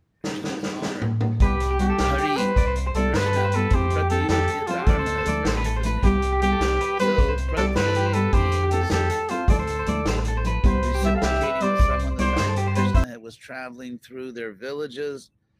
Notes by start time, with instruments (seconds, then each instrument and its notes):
0.24 snare
0.44 snare
0.63 snare
0.82 snare
1.02 mid tom
1.21 mid tom
1.40 fingered electric bass C2, nylon-string guitar G3 B3 E4, trumpet G4, clean electric guitar B4, kick, closed hi-hat
1.60 closed hi-hat
1.71 clean electric guitar G4
1.79 nylon-string guitar G3 B3 E4, trumpet G4, closed hi-hat
1.90 clean electric guitar A4
1.98 fingered electric bass C2, clean electric guitar G4, snare, closed hi-hat
2.18 clean electric guitar G4, closed hi-hat
2.36 nylon-string guitar G3 B3, trumpet B4, clean electric guitar C5, closed hi-hat
2.41 nylon-string guitar E4
2.56 fingered electric bass C2, clean electric guitar D5, kick, closed hi-hat
2.67 clean electric guitar C5
2.76 closed hi-hat
2.87 clean electric guitar C5
2.94 fingered electric bass C2, nylon-string guitar G3 B3, trumpet A4, clean electric guitar D5, closed hi-hat
2.99 nylon-string guitar E4
3.14 fingered electric bass G2, trumpet B4, clean electric guitar C5, snare, closed hi-hat
3.26 clean electric guitar A4
3.33 clean electric guitar G4, closed hi-hat
3.45 clean electric guitar C5
3.52 nylon-string guitar G3 B3, trumpet A4, clean electric guitar B4, closed hi-hat
3.57 nylon-string guitar E4
3.70 fingered electric bass F2, nylon-string guitar F3 C4 E4, clean electric guitar C5, kick, closed hi-hat
3.74 trumpet G4, nylon-string guitar A4
3.90 closed hi-hat
4.03 clean electric guitar G4
4.10 nylon-string guitar F3 C4 E4 A4, trumpet A4, closed hi-hat
4.22 clean electric guitar A4
4.29 fingered electric bass F2, clean electric guitar G4, trumpet A4, snare, closed hi-hat
4.48 clean electric guitar A4, closed hi-hat
4.67 nylon-string guitar F3 C4 E4 A4, trumpet F4, clean electric guitar C5, closed hi-hat
4.86 fingered electric bass D2, nylon-string guitar F3 A3 E4 A4, trumpet A4, clean electric guitar D5, kick, closed hi-hat
4.99 clean electric guitar C5
5.06 closed hi-hat
5.18 clean electric guitar C5
5.26 fingered electric bass D2, nylon-string guitar F3 A3 E4 A4, clean electric guitar D5, closed hi-hat
5.45 fingered electric bass A1, clean electric guitar C5, snare, closed hi-hat
5.57 clean electric guitar B4
5.64 clean electric guitar A4, closed hi-hat
5.76 clean electric guitar C5
5.83 nylon-string guitar F3 A3 E4 A4, clean electric guitar B4, closed hi-hat
6.03 fingered electric bass C2, nylon-string guitar G3 B3 E4 G4, trumpet G4, muted clean electric guitar stroke, kick, closed hi-hat
6.22 closed hi-hat
6.33 clean electric guitar G4
6.42 nylon-string guitar G3 B3 E4 G4, trumpet G4, closed hi-hat
6.52 clean electric guitar A4
6.60 fingered electric bass C2, clean electric guitar G4, snare, closed hi-hat
6.81 clean electric guitar B4, closed hi-hat
6.99 nylon-string guitar G3 B3 E4 G4, trumpet B4, clean electric guitar C5, closed hi-hat
7.18 fingered electric bass C2, muted clean electric guitar stroke, kick, closed hi-hat
7.29 clean electric guitar C5
7.38 closed hi-hat
7.49 clean electric guitar C5
7.57 fingered electric bass C2, nylon-string guitar G3 B3 E4 G4, trumpet A4, clean electric guitar D5, snare, closed hi-hat
7.76 fingered electric bass G2, trumpet B4, clean electric guitar C5, snare, closed hi-hat
7.87 clean electric guitar A4
7.95 clean electric guitar G4, closed hi-hat
8.06 clean electric guitar C5
8.13 nylon-string guitar G3 B3 E4, trumpet A4, clean electric guitar B4, closed hi-hat
8.17 nylon-string guitar G4
8.33 fingered electric bass F2, nylon-string guitar E3 C4 E4 A4, trumpet G4, clean electric guitar C5, kick, closed hi-hat
8.52 closed hi-hat
8.63 clean electric guitar G4
8.71 nylon-string guitar E3 C4 E4, trumpet A4, closed hi-hat
8.75 nylon-string guitar A4
8.83 clean electric guitar A4
8.90 fingered electric bass F2, clean electric guitar G4, trumpet A4, snare, closed hi-hat
9.10 clean electric guitar A4, closed hi-hat
9.28 nylon-string guitar C4 E4, trumpet F4, clean electric guitar C5, closed hi-hat
9.32 nylon-string guitar A4
9.48 fingered electric bass D2, nylon-string guitar F3 A3 E4 A4, trumpet A4, clean electric guitar D5, kick, closed hi-hat
9.59 clean electric guitar C5
9.67 closed hi-hat
9.79 clean electric guitar C5
9.86 fingered electric bass D2, nylon-string guitar F3 A3 E4 A4, clean electric guitar D5, closed hi-hat
10.05 fingered electric bass A1, clean electric guitar C5, snare, closed hi-hat
10.19 muted clean electric guitar stroke
10.25 clean electric guitar A4, closed hi-hat
10.37 clean electric guitar C5
10.44 nylon-string guitar F3 E4 A4, clean electric guitar B4, muted nylon-string guitar stroke, closed hi-hat
10.63 fingered electric bass C2, nylon-string guitar G3 B3 E4 G4, clean electric guitar B4, trumpet C5, kick, closed hi-hat
10.83 closed hi-hat
10.95 clean electric guitar G4
11.01 nylon-string guitar G3 B3 E4 G4, trumpet E5, closed hi-hat
11.15 clean electric guitar A4, trumpet F5
11.22 fingered electric bass C2, clean electric guitar G4, trumpet E5, snare, closed hi-hat
11.41 clean electric guitar B4, closed hi-hat
11.60 nylon-string guitar G3 B3 E4 G4, clean electric guitar C5, trumpet D5, closed hi-hat
11.79 fingered electric bass C2, clean electric guitar D5, kick, closed hi-hat
11.91 clean electric guitar C5
11.99 closed hi-hat
12.17 fingered electric bass C2, nylon-string guitar G3 B3 E4, trumpet C5, clean electric guitar D5, snare, closed hi-hat
12.36 fingered electric bass G2, clean electric guitar C5, snare, closed hi-hat
12.48 clean electric guitar A4
12.56 clean electric guitar G4, closed hi-hat
12.67 clean electric guitar C5
12.75 nylon-string guitar G3 B3 E4, clean electric guitar B4, trumpet C5, closed hi-hat
12.79 nylon-string guitar G4
12.94 fingered electric bass F2, nylon-string guitar E3 C4 E4 A4, clean electric guitar C5, trumpet E5, kick, closed hi-hat